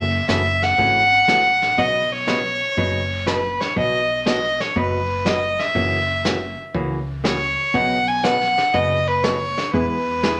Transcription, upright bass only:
Already playing: F#1
0.29 F#1
0.78 G#1
1.28 A1
1.78 B1
2.77 F#1
3.77 B1
4.76 F#1
5.75 F#1
6.74 C#2
7.74 B1
8.74 F#1
9.74 E2

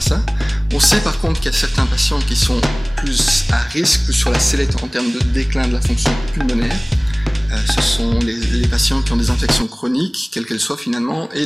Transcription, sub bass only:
0.07 G#1
0.92 D#1
1.78 G#1
2.64 D#1
3.92 A#1
5.21 G#1
6.06 D#1
6.92 G#1
8.42 A#1
8.64 G#1
9.49 D#1

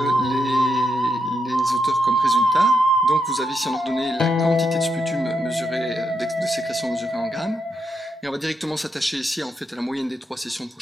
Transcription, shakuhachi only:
Already playing: B5
0.03 C6
0.19 B5
0.48 C6
0.65 B5
1.49 C6
3.22 B5
3.43 A5
3.60 A5
3.74 F5
3.86 E5
4.03 F5
4.19 E5

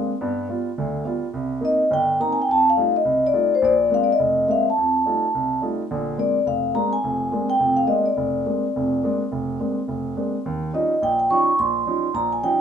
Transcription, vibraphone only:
1.65 D#5
1.93 G5
2.21 A#5
2.33 G#5
2.42 G5
2.51 A5
2.70 F5
2.96 D#5
3.27 D5
3.55 C5
3.65 D5
3.94 F5
4.04 D5
4.12 D#5
4.48 E5 F5
4.70 A5
6.19 D5
6.47 F5
6.75 A#5
6.93 G#5
7.50 G5
7.77 F5
7.87 D#5
8.06 D5
10.75 D#5
11.03 G5
11.19 G5
11.31 C#6
11.59 C6
12.15 A#5
12.33 G#5
12.44 G5

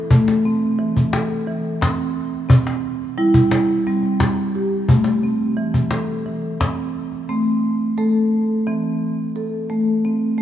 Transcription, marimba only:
Already playing: A4
0.11 A3
0.45 C4
0.79 E3
1.14 A4
1.47 E3
1.82 C4
2.49 C4
3.18 G3 E4
3.87 G3 C4
4.55 G4
4.89 A3
5.23 C4
5.57 E3
5.92 A4
6.26 E3
6.60 C4
7.29 A3 C4
7.98 A3 A4
8.67 E3 C4
9.36 A4
9.70 A3
10.05 C4
10.38 A3

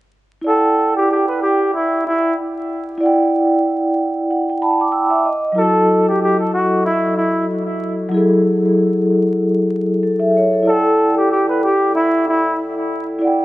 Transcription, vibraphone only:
0.42 E4 D5
0.47 F#5 G5
2.98 E4 D5
3.03 F#5 G5
4.30 F#5
4.49 G5
4.62 A5 B5
4.81 D6
4.92 G5 E6
5.10 E5 D6
5.25 D#5
5.52 F#3 E4
5.58 F#4 A4
8.09 F#3 E4
8.14 G#4 A4
10.03 A4
10.20 E5
10.37 C#5
10.53 A4
10.63 E4 D5
10.68 F#5 G5
13.19 E4 D5
13.24 F#5 G5

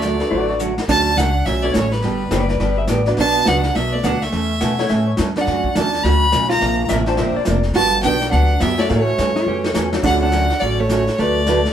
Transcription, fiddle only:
Already playing: D5
0.89 A5
1.17 F#5
1.46 E5
1.63 D5
1.73 C#5
1.92 B4
3.20 A5
3.48 F#5
3.76 E5
3.93 D5
4.04 F#5
4.22 E5
5.38 F#5
5.76 A5
6.03 B5
6.50 A#5
7.75 A5
8.03 G5
8.32 F#5
8.61 E5
8.80 D5
8.89 D5
9.00 C#5
10.05 F#5
10.22 F#5
10.61 D5
10.79 C#5
11.20 D5

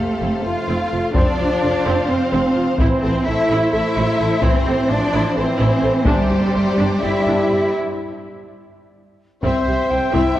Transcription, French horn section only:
Already playing: C3
0.43 A3
1.13 F3
2.09 F3
2.78 E3
3.25 A3
3.73 A3
4.42 E3
4.89 F3
5.36 E3
6.06 C3
7.01 G3
9.43 C4
10.13 E4
10.36 D4

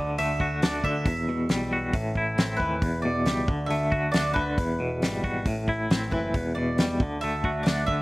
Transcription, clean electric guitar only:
Already playing: D3
0.19 A3
0.41 F#4
0.64 D4
0.85 D3
1.07 E2
1.29 B2
1.50 G3
1.73 F#4
1.94 A2
2.17 E4
2.39 C4
2.62 E3
2.84 E2
3.05 B2
3.27 G3
3.48 D3
3.70 A3
3.92 F#4
4.14 D4
4.35 D3
4.60 E2
4.80 B2
5.03 G3
5.24 F#4
5.47 A2
5.69 E4
5.92 C4
6.13 E3
6.35 E2
6.58 B2
6.80 G3
7.02 D3
7.24 A3
7.45 F#4
7.67 D4
7.88 D3

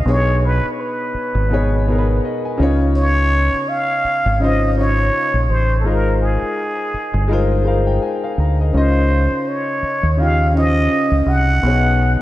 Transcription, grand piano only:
0.04 B2 B3 D4 G#4
0.09 C#5
0.14 D#4
1.49 B2 B3 D#4 G#4
1.54 C#5
1.87 B2 B3 D#4 G#4
1.91 A#4
1.98 B4
2.25 D#5
2.45 G#5
2.57 C#3 C#4 D#4 F4
2.63 C#5
4.40 C#3 C#4 D#4 F4
4.44 C5
4.76 C#3 C#4 D#4 F4
4.81 C#5
5.84 G#3 D#4 F4 A#4
5.89 C5
7.28 G#3 D#4 F4 A#4
7.33 C5
7.64 G#3 D#4 F4 A#4 F5
7.69 C5
7.87 G5
8.02 D#5 G#5
8.24 C5 F5
8.40 A#5
8.61 A#4 D#5
8.72 C#3 C#4 D#4
8.77 F4 D#5
10.17 C#3 C#4 D#4 F4
10.22 G4
10.54 C#3 C#4 D#4 F4
10.58 C5
11.62 B2 B3 D#4 G#4
11.67 C#5

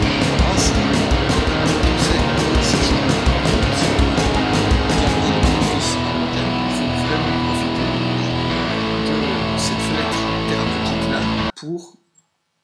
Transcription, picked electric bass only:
0.02 C#1
0.20 C#1
0.39 C#1
0.56 G#1
0.75 C#1
0.92 C#1
1.10 C#1
1.29 D#1
1.47 D#1
1.64 D#1
1.83 D#1
2.01 D#1
2.19 C#2
2.55 C#2
2.72 C#1
2.90 C#1
3.07 C#1
3.26 C#1
3.43 G#1
3.62 C#1
3.79 C#1
3.98 G1
4.16 G#1
4.34 G#1
4.53 G#1
4.71 G#1
4.90 G#1
5.07 F2
5.43 F2
5.62 G#1
5.80 E1
5.98 E1
6.15 E1
6.33 B1
6.51 B1
6.88 E1
7.06 B1
7.24 E1
7.42 E1
7.59 E1
7.78 B1
7.96 B1
8.32 E1
8.50 B1
8.68 A1
8.86 A1
9.03 A1
9.21 E2
9.39 E1
9.76 A1
9.93 E2
10.11 A1
10.29 A1
10.48 A1
10.66 E2
10.83 E1
11.19 A1
11.38 D#1

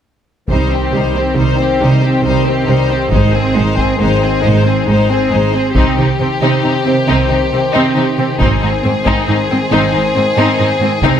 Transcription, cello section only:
0.51 C3
0.94 C3
1.37 C3
1.81 C3
2.25 C3
2.68 C3
3.12 G#2
3.55 G#2
4.00 G#2
4.44 G#2
4.87 G#2
5.33 G#2
5.76 C3
5.99 C3
6.20 C3
6.41 C3
6.64 C3
6.87 C3
7.07 C3
7.31 C3
7.53 C3
7.76 C3
7.96 C3
8.18 C3
8.40 G#2
8.63 G#2
8.85 G#2
9.06 G#2
9.28 G#2
9.51 G#2
9.72 G#2
9.95 G#2
10.16 G#2
10.37 G#2
10.59 G#2
10.80 G#2
11.03 C3

